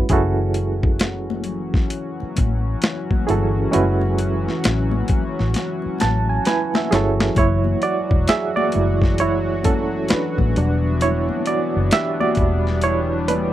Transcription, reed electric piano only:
0.00 3.71 G#3 medium
0.00 0.10 C#4 medium
0.00 0.11 E4 medium
0.00 0.13 F#4 medium
0.00 3.75 B4 loud
0.10 1.85 C#4 medium
0.10 1.85 E4 medium
0.10 1.86 F#4 medium
0.10 1.84 G#4 medium
0.10 1.86 A4 medium
3.27 3.71 C#4 medium
3.27 3.72 E4 medium
3.27 3.73 F#4 medium
3.27 3.71 G#4 medium
3.27 3.73 A4 medium
3.71 5.47 G#3 medium
3.71 5.47 C#4 medium
3.71 5.48 E4 medium
3.71 5.48 F#4 medium
3.71 5.49 B4 medium
6.01 6.27 A5 medium
6.29 6.45 G#5 medium
6.47 6.92 E4 medium
6.47 7.40 B4 medium
6.47 6.73 G#5 medium
6.76 6.91 E5 medium
6.91 7.36 C#4 medium
6.91 7.36 E4 medium
6.91 7.37 F#4 medium
6.91 7.35 G#4 medium
6.91 7.35 C#5 medium
6.95 7.37 A4 medium
7.38 7.81 E4 medium
7.38 7.84 C#5 loud
7.83 8.26 F#4 medium
7.83 8.30 D5 loud
8.29 8.56 G#4 medium
8.29 8.58 E5 loud
8.56 9.15 F#4 medium
8.56 9.21 D5 medium
8.74 9.39 G#3 medium
8.74 9.39 A3 soft
8.74 9.20 E4 medium
9.20 9.63 E4 medium
9.20 9.62 C#5 loud
9.65 10.08 C#4 medium
9.65 10.12 A4 medium
10.10 10.56 D4 medium
10.10 10.97 B4 medium
10.57 11.21 F#3 medium
10.57 11.21 G3 medium
10.57 11.21 D4 medium
11.02 11.44 E4 medium
11.02 11.48 C#5 loud
11.47 11.90 F#4 medium
11.47 11.89 D5 loud
11.93 12.19 G4 medium
11.93 12.19 E5 loud
12.21 12.80 F#4 medium
12.21 12.85 D5 loud
12.84 13.26 E4 medium
12.84 13.26 C#5 loud
13.28 13.53 D4 medium
13.28 13.53 B4 medium

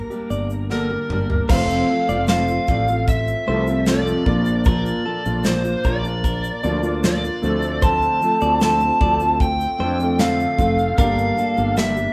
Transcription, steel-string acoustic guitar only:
0.00 0.12 G3 soft
0.00 0.11 A#3 soft
0.00 0.10 D4 soft
0.10 0.69 G3 soft
0.10 0.70 A#3 soft
0.10 0.70 D4 soft
0.10 0.70 G4 medium
0.70 0.90 G2 medium
0.70 0.90 D3 medium
0.70 0.90 G3 medium
0.70 0.90 A#3 medium
0.70 0.90 D4 medium
0.70 0.89 G4 medium
0.90 1.10 G3 soft
0.90 1.11 A#3 soft
0.90 1.11 D4 soft
0.90 1.10 G4 soft
1.11 1.30 G3 medium
1.11 1.30 A#3 medium
1.11 1.29 D4 medium
1.11 1.28 G4 medium
1.29 1.51 G3 soft
1.29 1.50 A#3 soft
1.29 1.50 D4 soft
1.29 1.49 G4 soft
1.50 1.89 F2 medium
1.50 1.89 C3 medium
1.50 1.87 F3 medium
1.50 1.89 A3 medium
1.50 1.90 C4 medium
1.50 1.90 F4 medium
1.89 2.09 F3 medium
1.89 2.09 A3 medium
1.89 2.09 C4 medium
1.89 2.08 F4 medium
2.09 2.29 F3 soft
2.09 2.28 A3 soft
2.09 2.29 C4 medium
2.09 2.29 F4 medium
2.28 2.48 F2 medium
2.28 2.49 C3 medium
2.28 2.49 F3 medium
2.28 2.49 A3 medium
2.28 2.48 C4 medium
2.28 2.47 F4 medium
2.49 2.67 F3 soft
2.49 2.68 A3 soft
2.49 2.69 C4 soft
2.49 2.68 F4 medium
2.68 2.88 F3 medium
2.68 2.88 A3 medium
2.68 2.87 C4 medium
2.68 2.86 F4 medium
2.87 3.46 F3 soft
2.87 3.47 A3 soft
2.87 3.48 C4 soft
2.87 3.47 F4 soft
3.47 3.67 F3 medium
3.47 3.68 A3 medium
3.47 3.68 C4 medium
3.47 3.66 F4 medium
3.67 3.86 F3 soft
3.67 3.87 A3 soft
3.67 3.86 C4 medium
3.67 3.87 F4 soft
3.87 4.26 F2 medium
3.87 4.27 C3 medium
3.87 4.25 F3 medium
3.87 4.27 A3 medium
3.87 4.27 C4 medium
3.87 4.27 F4 medium
4.26 4.65 F3 medium
4.26 4.66 A#3 medium
4.26 4.66 D4 medium
4.26 4.66 F4 medium
4.66 5.05 A#2 medium
4.66 5.04 F3 medium
4.66 5.05 A#3 medium
4.66 5.06 D4 medium
4.66 5.06 F4 medium
5.06 5.25 F3 medium
5.06 5.26 A#3 medium
5.06 5.26 D4 medium
5.06 5.24 F4 medium
5.26 5.45 A#3 soft
5.26 5.45 D4 soft
5.26 5.45 F4 medium
5.45 5.65 A#2 medium
5.45 5.65 F3 medium
5.45 5.65 A#3 medium
5.45 5.65 D4 medium
5.45 5.64 F4 loud
5.65 5.84 A#3 soft
5.65 5.85 D4 medium
5.65 5.85 F4 medium
5.84 6.04 F3 medium
5.84 6.05 A#3 medium
5.84 6.04 D4 medium
5.84 6.03 F4 medium
6.04 6.64 A#3 soft
6.04 6.64 D4 medium
6.04 6.63 F4 medium
6.64 6.84 F3 medium
6.64 6.84 A#3 medium
6.64 6.83 D4 medium
6.64 6.82 F4 medium
6.83 7.03 A#3 medium
6.83 7.04 D4 soft
6.83 7.03 F4 medium
7.03 7.23 A#2 medium
7.03 7.23 F3 medium
7.03 7.24 A#3 medium
7.03 7.24 D4 medium
7.03 7.22 F4 loud
7.24 7.44 A#3 soft
7.24 7.44 D4 soft
7.24 7.43 F4 medium
7.44 7.82 F3 medium
7.44 7.83 A3 medium
7.44 7.83 C4 medium
7.44 7.84 F4 medium
7.82 8.22 D3 medium
7.82 8.20 F3 medium
7.82 8.21 A3 medium
7.82 8.22 C4 medium
7.82 8.23 F4 medium
8.21 8.41 F3 medium
8.21 8.42 A3 medium
8.21 8.41 C4 medium
8.21 8.40 F4 medium
8.41 8.61 A3 soft
8.41 8.62 C4 medium
8.41 8.61 F4 medium
8.62 8.81 D3 medium
8.62 8.82 F3 medium
8.62 8.82 A3 medium
8.62 8.82 C4 medium
8.62 8.80 F4 loud
8.81 9.02 A3 soft
8.81 9.02 C4 medium
8.81 9.01 F4 medium
9.02 9.21 F3 medium
9.02 9.22 A3 medium
9.02 9.22 C4 medium
9.02 9.20 F4 medium
9.21 9.80 A3 soft
9.21 9.81 C4 soft
9.21 9.80 F4 medium
9.80 10.00 F3 medium
9.80 10.00 A3 medium
9.80 10.00 C4 medium
9.80 9.99 F4 medium
10.00 10.19 A3 soft
10.00 10.20 C4 soft
10.00 10.19 F4 medium
10.19 10.59 D3 medium
10.19 10.57 F3 medium
10.19 10.58 A3 medium
10.19 10.59 C4 loud
10.19 10.60 F4 medium
10.58 10.98 F3 medium
10.58 10.99 A3 medium
10.58 10.99 C4 medium
10.58 11.00 F4 medium
10.99 11.38 G2 medium
10.99 11.38 D3 medium
10.99 11.37 G3 medium
10.99 11.38 A#3 medium
10.99 11.39 D4 medium
10.99 11.39 G4 medium
11.38 11.58 G3 medium
11.38 11.58 A#3 medium
11.38 11.57 D4 medium
11.38 11.56 G4 medium
11.57 11.76 G3 soft
11.57 11.77 A#3 medium
11.57 11.77 D4 medium
11.57 11.77 G4 medium
11.77 11.97 G2 medium
11.77 11.97 D3 medium
11.77 11.97 G3 medium
11.77 11.97 A#3 medium
11.77 11.96 D4 medium
11.77 11.95 G4 medium
11.96 12.12 G3 soft
11.96 12.12 A#3 soft
11.96 12.12 D4 soft
11.96 12.12 G4 soft

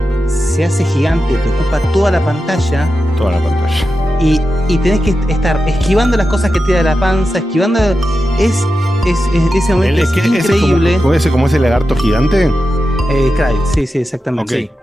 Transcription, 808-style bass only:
0.00 0.49 G1 loud
0.47 1.06 G2 loud
1.09 1.81 G1 loud
1.84 2.22 D#2 loud
2.21 2.33 A#2 medium
2.58 3.78 D#2 loud
3.82 5.02 F1 loud
5.06 5.77 F1 loud
5.80 6.31 G1 loud
6.30 6.53 D2 loud
6.55 7.26 G1 loud
7.79 8.42 G1 loud
8.40 8.99 G2 loud
9.03 9.74 G1 loud
9.77 10.16 D#2 loud
10.14 10.26 A#2 loud
10.51 11.71 D#2 loud
11.75 12.95 F1 loud
12.99 13.71 F1 loud
13.74 13.81 G1 loud

